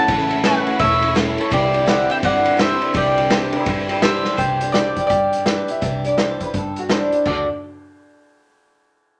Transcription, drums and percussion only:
0.08 kick, ride
0.31 ride
0.44 snare, ride
0.67 ride
0.79 kick, ride
1.02 ride
1.16 snare, ride
1.38 ride
1.52 kick, ride
1.74 ride
1.88 snare, ride
2.10 ride
2.23 kick, ride
2.45 ride
2.59 snare, ride
2.82 ride
2.94 kick, ride
3.18 ride
3.30 snare, ride
3.53 ride
3.66 kick, ride
3.89 ride
4.02 snare, ride
4.25 snare
4.38 kick, closed hi-hat
4.61 closed hi-hat
4.74 snare, closed hi-hat
4.96 kick, closed hi-hat
5.10 kick, closed hi-hat
5.33 closed hi-hat
5.46 snare, closed hi-hat
5.68 closed hi-hat
5.82 kick, closed hi-hat
6.05 closed hi-hat
6.18 snare, closed hi-hat
6.41 kick, closed hi-hat
6.54 kick, closed hi-hat
6.76 closed hi-hat
6.89 snare, closed hi-hat
7.12 closed hi-hat
7.25 kick, crash

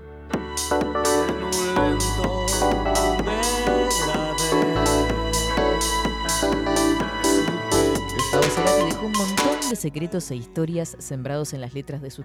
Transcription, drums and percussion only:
0.34 kick
0.57 open hi-hat
0.81 kick
1.05 open hi-hat
1.29 kick
1.52 open hi-hat
1.76 kick
2.00 open hi-hat
2.24 kick
2.48 open hi-hat
2.72 kick
2.95 open hi-hat
3.19 kick
3.43 open hi-hat
3.67 kick
3.91 open hi-hat
4.14 kick
4.38 open hi-hat
4.62 kick
4.86 open hi-hat
5.10 kick
5.33 open hi-hat
5.57 kick
5.81 open hi-hat
6.05 kick
6.29 open hi-hat
6.52 kick
6.76 open hi-hat
7.00 kick
7.24 open hi-hat
7.48 kick
7.72 open hi-hat
7.95 kick, closed hi-hat
8.09 closed hi-hat
8.19 open hi-hat, high woodblock
8.33 closed hi-hat
8.43 kick, clap, closed hi-hat
8.57 closed hi-hat
8.67 open hi-hat
8.81 closed hi-hat, high woodblock
8.91 kick, closed hi-hat
9.14 open hi-hat, high woodblock
9.28 closed hi-hat
9.38 kick, clap, closed hi-hat
9.52 closed hi-hat
9.62 open hi-hat

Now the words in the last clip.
en un lento degradé. Gustavo Cerati dejó un montón de secretos e historias sembrados en las letras de sus